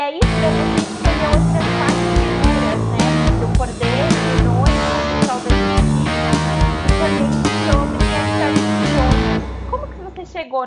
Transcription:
0.22 picked electric bass A1, overdriven electric guitar A2 E3 A3, kick, open hi-hat
0.77 muted overdriven electric guitar stroke, muted picked electric bass stroke, snare, open hi-hat
1.05 picked electric bass D2, overdriven electric guitar D3 A3 D4, kick
1.33 picked electric bass A1, overdriven electric guitar A2 E3, kick, open hi-hat
1.60 picked electric bass A#1, overdriven electric guitar A#2 F3 A#3
1.88 snare, open hi-hat
2.16 kick, snare
2.43 picked electric bass D2, overdriven electric guitar D3 A3 D4, kick, open hi-hat
2.72 picked electric bass A1, overdriven electric guitar A2 E3
2.99 picked electric bass D#2, overdriven electric guitar D#3 A#3 D#4, snare, open hi-hat
3.27 picked electric bass A1, overdriven electric guitar A2 E3, kick
3.55 kick, open hi-hat
3.83 picked electric bass A#1, overdriven electric guitar A#2 F3 A#3
4.10 picked electric bass A1, overdriven electric guitar A2 E3 A3, snare, open hi-hat
4.38 picked electric bass A1, overdriven electric guitar A2 E3, kick
4.66 picked electric bass D2, overdriven electric guitar D3 A3 D4, kick, crash
5.22 muted overdriven electric guitar stroke, muted picked electric bass stroke, snare, open hi-hat
5.50 picked electric bass G2, overdriven electric guitar G3 D4 G4, kick
5.77 picked electric bass D2, overdriven electric guitar D3 A3, kick, open hi-hat
6.06 picked electric bass D#2, overdriven electric guitar D#3 A#3 D#4
6.33 snare, open hi-hat
6.61 kick
6.88 picked electric bass G2, overdriven electric guitar G3 D4 G4, kick, open hi-hat
7.17 picked electric bass D2, overdriven electric guitar D3 A3
7.31 snare
7.45 picked electric bass G#2, overdriven electric guitar G#3 D#4 G#4, snare, open hi-hat
7.73 picked electric bass D2, overdriven electric guitar D3 A3, kick
7.99 picked electric bass G#2, overdriven electric guitar G#3 D#4 G#4, kick, open hi-hat
8.56 snare, open hi-hat
8.82 picked electric bass D2, overdriven electric guitar D3 A3 D4, snare
8.98 floor tom
9.11 picked electric bass A1, overdriven electric guitar A2 E3 A3, kick, china

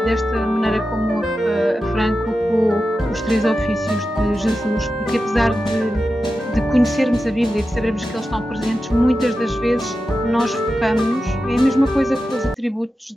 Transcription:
Already playing: hammered dulcimer F#3 A3 C4, trombone A3, clarinet A4
0.05 upright bass C2
0.35 hammered dulcimer F#3 A3 D4, trombone G3, clarinet G4
0.64 upright bass A#1, hammered dulcimer F3 A#3 D4
0.79 clarinet D#5
1.05 trombone D#4
1.09 hammered dulcimer F3 A#3 D4, trombone D4, clarinet D5
1.23 upright bass F2, trombone C4, clarinet C5
1.37 trombone A#3, clarinet A#4
1.54 hammered dulcimer F3 A#3 D4
1.81 upright bass A#1, hammered dulcimer F3 A#3 F4, trombone G3, clarinet G4
1.95 trombone A3, clarinet A4
2.22 trombone C4, clarinet A#4
2.27 hammered dulcimer F3 A#3 F4, trombone A#3
2.40 upright bass F2
2.69 hammered dulcimer F3 A#3 D4, trombone A3, clarinet A4
2.98 upright bass C2, hammered dulcimer G3 C4 D#4, trombone C4, clarinet C5, kick
3.06 clarinet A#4
3.14 trombone C4, clarinet C5, snare
3.28 snare
3.42 hammered dulcimer G3 C4 D#4, trombone D4, clarinet D5
3.58 upright bass G2, kick
3.86 hammered dulcimer G3 C4 D#4, trombone D#4, clarinet D#5, snare
4.15 upright bass C2, hammered dulcimer G3 C4 D#4, trombone D#4, clarinet D#5, kick
4.33 snare
4.40 clarinet D5
4.46 clarinet C5, snare
4.61 hammered dulcimer G3 C4 D#4
4.77 upright bass D2, kick
4.98 trombone A3
5.05 trombone G3, hammered dulcimer G3 C4 F#4, clarinet G4, snare
5.35 upright bass G1, hammered dulcimer G3 A#3 D4, kick
5.51 clarinet D5, snare
5.66 snare
5.80 hammered dulcimer G3 A#3 D4, clarinet C5
5.93 upright bass D2, trombone A#3, clarinet A#4, kick
6.08 trombone A#3, clarinet A#4
6.23 hammered dulcimer G3 A#3 D4, snare
6.37 trombone C4, clarinet C5, snare
6.51 upright bass D2, hammered dulcimer F#3 A3 D4, trombone D4, clarinet D5, kick
6.84 snare
6.97 hammered dulcimer F#3 A3 D4
7.13 upright bass A1, kick, snare
7.41 upright bass C2, hammered dulcimer F#3 A3 D4, snare
7.57 upright bass D2, snare
7.71 upright bass D2, trombone F#3, hammered dulcimer F#3 A3 D4, clarinet F#4, kick
8.02 snare
8.15 trombone D3, hammered dulcimer F#3 A3 C4, clarinet D4, snare
8.31 upright bass A1, kick
8.61 hammered dulcimer F#3 A3 C4, clarinet F#4, snare
8.88 upright bass D2, hammered dulcimer F#3 A3 D4, trombone A3, clarinet A4, kick
9.20 snare
9.32 hammered dulcimer F#3 A3 D4, trombone G3, clarinet G4
9.49 upright bass A1, kick
9.78 hammered dulcimer F#3 A3 D4, clarinet F#4, snare
9.94 snare
10.07 upright bass G1, hammered dulcimer G3 A#3 D4, trombone A3, clarinet A4, kick
10.21 trombone A#3, clarinet A#4
10.36 trombone A3, clarinet A4, snare
10.45 clarinet G4
10.50 hammered dulcimer G3 A#3 C4, trombone A3, clarinet A4, snare
10.65 upright bass D2, trombone A#3, clarinet A#4, kick
10.95 trombone G3, hammered dulcimer G3 A#3 C4, clarinet G4, snare
11.11 trombone F#3, clarinet F#4, snare
11.26 upright bass G1, hammered dulcimer G3 A#3 D4, kick
11.44 clarinet G4
11.55 trombone A3, clarinet A4, snare
11.69 hammered dulcimer G3 A#3 D4
11.85 upright bass D2, trombone G3, clarinet G4, kick, snare
12.13 hammered dulcimer G3 A#3 D4, clarinet G4, snare
12.29 trombone A3, clarinet A4, snare
12.43 upright bass D2, hammered dulcimer F#3 A3 D4, kick

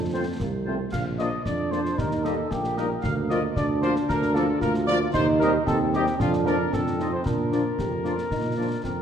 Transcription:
Already playing: tuba F2, trumpet section A4
0.13 french horn section F3 C4, euphonium C4, woodwind section F4 C5
0.40 tuba C2, euphonium A#3, concert bass drum, snare
0.65 french horn section F3 C4, euphonium A3, woodwind section F4 C5
0.91 tuba A#1, trumpet section F5, concert bass drum, snare, crash
1.18 french horn section F3 A#3 D4, woodwind section F4 D5, trumpet section D#5, snare
1.45 tuba F2, euphonium D4, trumpet section D5, concert bass drum, snare
1.71 french horn section F3 A#3 D4, woodwind section F4 D5, trumpet section C5, snare
1.85 snare
1.97 tuba D#2, euphonium D#4, trumpet section A#4, concert bass drum, snare
2.11 snare
2.23 french horn section G3 A#3 D#4, woodwind section G4 D#5, trumpet section A4, snare
2.50 tuba A#1, euphonium A#3, trumpet section G4, concert bass drum, snare
2.64 snare
2.77 french horn section G3 A#3 D#4, woodwind section G4 D#5, trumpet section A#4, snare
3.02 tuba D2, trumpet section F5, concert bass drum, snare
3.30 french horn section F3 A#3 F4, woodwind section A#4 D5, trumpet section D#5, snare
3.56 tuba D2, euphonium D4, trumpet section D5, concert bass drum, snare
3.82 french horn section F3 A#3 F4, woodwind section A#4 D5, trumpet section C5, snare
3.96 snare
4.08 tuba D2, trumpet section A#4, concert bass drum, snare
4.22 snare
4.34 french horn section F3 A#3 F4, trumpet section A4, woodwind section A#4 D5, snare
4.61 tuba D2, euphonium F4, trumpet section A#4, concert bass drum, snare
4.74 snare
4.87 french horn section F3 A#3 F4, woodwind section A#4 D5, trumpet section D5, snare
5.13 tuba D#2, euphonium D#4, trumpet section C5, concert bass drum, snare, crash
5.39 french horn section G3 C4 D#4, woodwind section G4 D#5, trumpet section A#4, snare
5.66 tuba D#2, euphonium C4, trumpet section A4, concert bass drum, snare
5.93 french horn section G3 C4 D#4, trumpet section G4, woodwind section G4 D#5, snare
6.06 snare
6.19 tuba F2, euphonium D4, trumpet section F4, concert bass drum, snare
6.33 snare
6.46 french horn section F3 A#3 D4, trumpet section A#4, woodwind section A#4 D5, snare
6.72 tuba F2, euphonium C4, trumpet section A4, concert bass drum, snare
6.87 snare
6.99 french horn section F3 C4 D#4, woodwind section F4 D#5, snare
7.13 trumpet section C5
7.24 tuba A#2, euphonium D4, trumpet section A#4, concert bass drum, snare
7.51 french horn section F3 A#3 D4, woodwind section F4 D5, snare
7.78 tuba F2, euphonium G4, concert bass drum, snare
8.04 french horn section F3 A#3 D4, euphonium F4, woodwind section F4 D5, snare
8.18 snare
8.31 tuba A#2, euphonium D#4, concert bass drum, snare
8.57 french horn section F3 A#3 D4, euphonium D4, woodwind section F4 D5
8.84 tuba F2, euphonium C4, trumpet section A#4, concert bass drum, snare

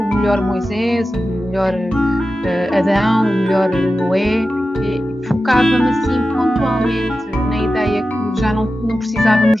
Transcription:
Already playing: clarinet D4
0.11 upright bass B1, marimba B3, clarinet C#4
0.37 clarinet B3, marimba F#4
0.63 upright bass F#2, clarinet A3
0.88 marimba B3
1.14 upright bass B1, marimba A4
1.66 marimba A3
1.91 upright bass B1, marimba C#4, clarinet C#4, vibraphone E4
2.20 clarinet E4
2.43 upright bass E2, clarinet E4, marimba A4
2.69 marimba C#4, clarinet D4
2.95 upright bass B1, clarinet C#4
3.20 clarinet E4, vibraphone G4, marimba A4
3.46 clarinet D4, vibraphone F#4
3.72 upright bass B1, marimba C#4, clarinet E4
3.99 clarinet D4, marimba A4
4.19 clarinet D4
4.24 upright bass E2, clarinet C#4
4.50 marimba C#4
4.75 upright bass B1, marimba A4
5.26 marimba A3
5.52 upright bass B1, marimba C#4, vibraphone E4, clarinet E4
5.80 clarinet D4
6.04 upright bass E2, clarinet C#4, marimba A4
6.31 clarinet B3, marimba C#4
6.56 upright bass B1, clarinet A3
6.81 clarinet E4, marimba A4
7.10 clarinet C#4
7.33 upright bass B1, marimba B3, clarinet B3, vibraphone D4
7.59 marimba F#4
7.86 upright bass F#2
8.11 marimba B3, vibraphone C#4
8.37 upright bass B1, marimba A4
8.90 marimba A3
9.16 upright bass B1, vibraphone A3, marimba B3, clarinet D5
9.44 clarinet C#5

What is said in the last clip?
o melhor Moisés, o melhor uh, Adão, o melhor Noé, focava-me assim pontualmente na ideia que já não, não precisávamos